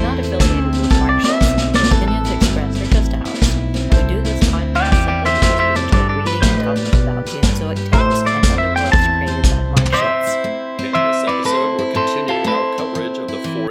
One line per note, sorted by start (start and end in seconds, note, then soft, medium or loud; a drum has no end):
0.00 0.38 E2 medium
0.00 0.36 A2 medium
0.00 0.39 A3 medium
0.00 0.40 C4 medium
0.00 0.23 E4 medium
0.00 1.86 E4 medium
0.00 1.86 A4 medium
0.00 1.23 C5 medium
0.00 1.87 C5 medium
0.23 0.72 E4 medium
0.23 snare soft
0.40 0.89 D2 medium
0.40 0.87 A3 medium
0.40 1.73 C4 medium
0.40 0.65 D4 medium
0.40 5.89 E5 medium
0.40 kick medium
0.40 snare loud
0.40 hi-hat pedal medium
0.65 5.89 C4 medium
0.73 2.24 E4 medium
0.73 snare soft
0.82 snare soft
0.90 1.21 C2 medium
0.90 1.37 E3 medium
0.90 1.07 A4 medium
0.90 kick loud
0.90 snare medium
1.09 1.24 D5 medium
1.22 4.73 C5 medium
1.22 1.73 E5 medium
1.22 muted fretless electric bass stroke soft
1.22 snare medium
1.41 1.90 B1 medium
1.41 1.87 A3 medium
1.41 kick medium
1.41 snare medium
1.41 hi-hat pedal medium
1.57 snare medium
1.74 2.41 C4 medium
1.74 1.91 D5 medium
1.74 snare loud
1.83 snare medium
1.90 2.40 A1 medium
1.90 2.38 A2 medium
1.90 3.87 E4 medium
1.90 3.88 A4 medium
1.90 2.06 A4 medium
1.90 3.88 B4 medium
1.90 kick loud
1.90 snare soft
2.08 3.54 A4 medium
2.25 2.75 E4 medium
2.25 snare soft
2.41 2.90 G1 medium
2.41 2.88 A3 medium
2.41 3.73 C4 soft
2.41 kick medium
2.41 snare loud
2.41 hi-hat pedal medium
2.74 3.24 E4 medium
2.74 snare soft
2.83 snare soft
2.91 3.22 A1 medium
2.91 3.38 E3 medium
2.91 kick loud
2.91 snare soft
3.25 4.24 E4 medium
3.25 muted fretless electric bass stroke soft
3.25 snare soft
3.34 snare soft
3.41 3.90 B1 medium
3.41 3.88 A3 medium
3.41 kick medium
3.41 snare loud
3.41 hi-hat pedal medium
3.74 4.41 C4 medium
3.74 snare soft
3.90 4.40 C2 medium
3.90 4.38 A2 medium
3.90 5.88 E4 medium
3.90 5.88 A4 medium
3.90 5.89 C5 medium
3.90 kick loud
3.90 snare soft
4.24 4.74 E4 medium
4.24 snare soft
4.41 4.91 D2 medium
4.41 4.88 A3 medium
4.41 5.75 C4 medium
4.41 kick medium
4.41 snare loud
4.41 hi-hat pedal medium
4.75 5.93 E4 medium
4.75 4.90 D5 medium
4.75 4.91 G5 loud
4.75 snare soft
4.84 snare soft
4.92 5.41 E2 medium
4.92 5.39 E3 medium
4.92 5.07 D5 medium
4.92 5.07 G5 medium
4.92 kick loud
4.92 snare soft
5.08 5.24 D5 medium
5.08 5.25 G5 medium
5.24 5.41 C5 medium
5.24 5.91 C5 medium
5.24 5.42 E5 medium
5.24 snare soft
5.34 snare soft
5.42 5.91 F2 loud
5.42 5.89 A3 medium
5.42 5.58 C5 medium
5.42 5.59 E5 medium
5.42 kick medium
5.42 snare loud
5.42 hi-hat pedal medium
5.59 5.75 C5 medium
5.59 5.76 E5 medium
5.75 5.93 C4 medium
5.75 5.92 A4 medium
5.75 5.92 D5 medium
5.75 snare soft
5.91 6.41 G2 medium
5.91 6.39 G3 medium
5.91 7.89 D4 medium
5.91 7.89 G4 medium
5.91 6.08 A4 medium
5.91 7.90 B4 medium
5.91 6.08 D5 medium
5.91 kick loud
5.91 snare soft
6.09 6.25 A4 medium
6.09 6.25 D5 medium
6.25 7.25 B4 medium
6.25 6.75 B4 medium
6.25 snare soft
6.42 6.91 A2 loud
6.42 6.90 D4 medium
6.42 6.75 G4 medium
6.42 6.62 C5 medium
6.42 6.69 E5 medium
6.42 kick medium
6.42 snare loud
6.42 hi-hat pedal medium
6.62 7.91 B4 medium
6.69 7.92 D5 medium
6.75 7.75 G4 medium
6.75 snare soft
6.84 snare soft
6.93 7.23 B2 medium
6.93 7.39 D3 medium
6.93 kick loud
6.93 snare soft
7.25 7.92 B4 medium
7.25 muted fretless electric bass stroke soft
7.25 snare soft
7.43 7.92 G2 loud
7.43 7.90 D4 medium
7.43 kick medium
7.43 snare loud
7.43 hi-hat pedal medium
7.75 7.92 G4 medium
7.75 snare soft
7.92 8.42 A2 medium
7.92 8.40 A2 medium
7.92 9.89 E4 medium
7.92 9.90 A4 medium
7.92 9.91 C5 medium
7.92 8.26 C5 loud
7.92 9.90 C5 medium
7.92 9.92 E5 medium
7.92 kick loud
7.92 snare soft
8.10 snare soft
8.26 8.76 E4 medium
8.26 8.58 D5 medium
8.26 snare soft
8.43 8.92 F2 medium
8.43 8.90 A3 medium
8.43 9.76 C4 medium
8.43 kick medium
8.43 snare loud
8.43 hi-hat pedal medium
8.58 8.75 E5 medium
8.76 10.26 E4 medium
8.76 8.91 G5 medium
8.76 snare soft
8.84 snare soft
8.92 9.42 E2 medium
8.92 9.40 E3 medium
8.92 9.90 A5 medium
8.92 kick loud
8.92 snare soft
9.26 9.93 C5 medium
9.26 snare soft
9.44 9.92 C2 medium
9.44 9.91 A3 medium
9.44 kick medium
9.44 snare medium
9.44 hi-hat pedal medium
9.77 10.77 C4 medium
9.77 mid tom loud
9.85 floor tom medium
9.93 10.41 A2 medium
9.93 13.68 C5 medium
9.93 10.90 C5 medium
9.93 10.90 E5 medium
9.93 13.68 E5 medium
10.27 11.27 E4 medium
10.44 10.91 A3 medium
10.79 12.77 C4 medium
10.93 11.41 E3 medium
10.93 11.24 C5 medium
10.93 11.28 E5 loud
11.27 11.44 E4 medium
11.27 11.43 B4 medium
11.27 11.44 D5 medium
11.45 11.91 A3 medium
11.45 11.77 E4 medium
11.45 11.92 A4 medium
11.45 11.95 C5 loud
11.79 12.27 E4 medium
11.95 12.41 A2 medium
11.95 12.26 A4 medium
11.95 12.29 C5 medium
12.28 13.27 E4 medium
12.28 12.44 F4 medium
12.28 12.46 A4 medium
12.44 12.91 A3 medium
12.44 13.68 A4 medium
12.44 13.68 C5 medium
12.78 13.68 C4 medium
12.95 13.42 E3 medium
13.28 13.68 E4 medium
13.44 13.68 E3 medium